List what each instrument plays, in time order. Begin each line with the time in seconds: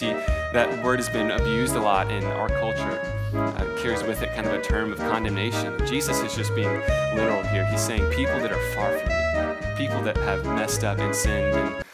Already playing: accordion D#5
0.00 accordion G3 A#3 D#4 G4, clarinet D#5, snare
0.14 clarinet E5, accordion E5
0.26 upright bass D#2, clarinet D#5, accordion D#5, kick
0.54 accordion G3 A#3 D#5, clarinet D#5
0.58 accordion D#4 G4
0.67 clarinet E5, accordion E5, snare
0.82 clarinet D#5, accordion D#5, snare
0.86 upright bass A#1
1.12 accordion G3 A#3 D#4 G4, snare
1.38 upright bass C#2, clarinet A#4, accordion A#4, kick
1.66 accordion G#3 C#4 E4 G#4, snare
1.79 accordion C#5, clarinet C#5, snare
1.93 upright bass G#1, clarinet A#4, accordion A#4, snare
2.19 accordion G#3 C#4 E4 B4, clarinet B4, snare
2.23 accordion G#4
2.48 upright bass C#2, clarinet C#5, accordion C#5, kick
2.75 accordion G#3 C#4 E4 G#4, snare
2.90 snare
3.03 snare
3.07 upright bass G#1
3.32 accordion G#3 C#4 E4 G#4
3.46 snare
3.59 upright bass D#2, accordion A#4, clarinet A#4, kick
3.87 accordion G3 A#3 D#4 G4 B4, clarinet B4, snare
4.01 accordion C#5, clarinet C#5, snare
4.15 upright bass A#1, clarinet D#5, accordion D#5, snare
4.41 accordion G3 A#3 D#4 G4 C#5, clarinet C#5, snare
4.57 clarinet B4, accordion B4
4.69 upright bass D#2, accordion A#4, clarinet A#4, kick
4.97 accordion G3 A#3 D#4 G4 A#4, clarinet A#4, snare
5.12 accordion B4, clarinet B4, snare
5.23 upright bass G#2, clarinet A#4, accordion A#4, snare
5.51 accordion G3 A#3 D#4 G4
5.79 upright bass C#2, accordion G#4, clarinet G#4, kick
5.94 clarinet A#4, accordion A#4
6.05 accordion G#3 C#4 E4 G#4 B4, clarinet B4, snare
6.22 accordion C#5, clarinet C#5
6.33 upright bass G#1, clarinet A#4, accordion A#4, snare
6.40 clarinet B4, accordion B4
6.49 clarinet A#4, accordion A#4
6.62 accordion G#3 C#4 E4 G#4 B4, clarinet B4, snare
6.75 accordion C#5, clarinet C#5
6.88 upright bass C#2, accordion D#5, clarinet D#5, kick
7.15 accordion G#3 C#4 E4 G#4 C#5, clarinet C#5, snare
7.29 clarinet E5, accordion E5, snare
7.42 upright bass G#1, clarinet E5, accordion E5, snare
7.69 accordion G#3 C#4 E4 G#4, snare
7.84 snare
7.98 upright bass D#2, accordion A#4, clarinet A#4, kick
8.11 clarinet B4, accordion B4
8.24 accordion G3 A#3 D#4 G4 C#5, clarinet C#5, snare
8.38 clarinet D#5, accordion D#5, snare
8.51 upright bass A#1, accordion B4, clarinet B4, snare
8.78 accordion G3 A#3 D#4 G4 C#5, clarinet C#5, snare
8.93 accordion D#5, clarinet D#5
9.05 accordion E5, clarinet E5, kick
9.09 upright bass D#2
9.33 accordion G3 A#3 D#4 G4 D#5, clarinet D#5, snare
9.47 accordion D#5, clarinet D#5
9.60 upright bass G#2, accordion D#5, clarinet D#5, snare
9.88 accordion G3 A#3 D#4 G4, snare
10.15 upright bass C#2, accordion A#4, clarinet A#4, kick
10.43 accordion G#3 C#4 E4 G#4, snare
10.55 clarinet C#5, accordion C#5, snare
10.67 upright bass G#1, clarinet G#4, accordion G#4, snare
10.77 clarinet B4, accordion B4
10.82 clarinet A#4, accordion A#4
10.96 accordion G#3 C#4 E4 G#4 B4, clarinet B4, snare
11.24 upright bass C#2, accordion C#5, clarinet C#5, kick
11.51 accordion G#3 C#4 E4 G#4, snare
11.65 snare
11.79 upright bass G#1, snare